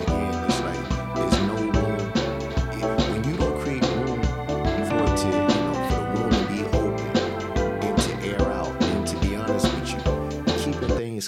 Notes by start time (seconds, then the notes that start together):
Already playing: G3 B3 G5
0.07 E2 E3 B3 D4 E4 G4 B4 D5 E5 D6, kick, closed hi-hat
0.32 closed hi-hat
0.48 C2 B3 E4 F#4 B4, snare, closed hi-hat
0.55 G4
0.74 closed hi-hat
0.83 snare
0.90 B1 D4 B4, kick, closed hi-hat
1.14 B3 E4 G4 E5, closed hi-hat
1.32 G#1 G3 E4, kick, snare, closed hi-hat
1.57 closed hi-hat
1.73 A1 A2 A3 C#4 E4 G4 A4 C#5 E5 C#6, kick, closed hi-hat
1.99 closed hi-hat
2.15 C#2 A3 E4 G4 C5, snare, closed hi-hat
2.21 C#5
2.40 closed hi-hat
2.49 snare
2.57 B1, kick, closed hi-hat
2.82 A3 E4 G4 C#5, closed hi-hat
2.98 C#2, kick, snare, closed hi-hat
3.24 closed hi-hat
3.32 snare
3.39 D2 D3 A3 C4 D4 F#4 C5 D5 F#5 C6, kick, closed hi-hat
3.65 closed hi-hat
3.81 C2 A3 D4 F#4 C5, snare, closed hi-hat
4.07 closed hi-hat
4.23 B1, kick, closed hi-hat
4.47 D2 A3 D4 E4 D5, closed hi-hat
4.53 F#4
4.65 F#1 E4, kick, snare
4.78 high tom
4.90 D4, mid tom
4.98 floor tom
5.06 G1 G2 G3 B3 D4 F#4 B4 B5, kick, closed hi-hat
5.32 D4, closed hi-hat
5.47 B1 G3 D4 F#4 B4, snare, closed hi-hat
5.73 C4, closed hi-hat
5.82 snare
5.90 A1 B3, kick, closed hi-hat
6.14 G3 D4 F#4 A4, closed hi-hat
6.31 G1, kick, snare, closed hi-hat
6.56 A3, closed hi-hat
6.72 A1 A2 G3 A3 C4 E4 G4 A4 C5 E5 G5 C6, kick, closed hi-hat
6.98 closed hi-hat
7.14 F#1 A3 E4 G4 C5, snare, closed hi-hat
7.40 closed hi-hat
7.55 G1 G2 A3 B3 F4 G4 A4 B4 F5 B5, kick, closed hi-hat
7.80 A3 F4 G4 A4, closed hi-hat
7.97 B1, kick, snare, closed hi-hat
8.22 closed hi-hat
8.39 C2 C3 B3 E4 G4 C5 E5 G5, kick, closed hi-hat
8.64 closed hi-hat
8.80 E2 B3 E4 G4 A4, snare, closed hi-hat
9.06 closed hi-hat
9.14 snare
9.22 G1, kick, closed hi-hat
9.47 B3 E4 G4 C5, closed hi-hat
9.64 C#2 G4 E5, kick, snare, closed hi-hat
9.89 B4 G5, closed hi-hat
9.97 snare
10.06 D2 D3 A3 C4 D4 G4 A4 C5 D5, kick, closed hi-hat
10.30 closed hi-hat
10.47 E2 A3 D4 G4 A4, snare, closed hi-hat
10.72 closed hi-hat
10.81 snare
10.88 D2 D3 F#3 A3 D4 F#4 C5 F#5, kick, closed hi-hat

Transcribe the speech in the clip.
Again, it's like it's no room it, when you don't create room for it to, you know, for the wound to be open and to air out. Then, to be honest with you, you're keeping things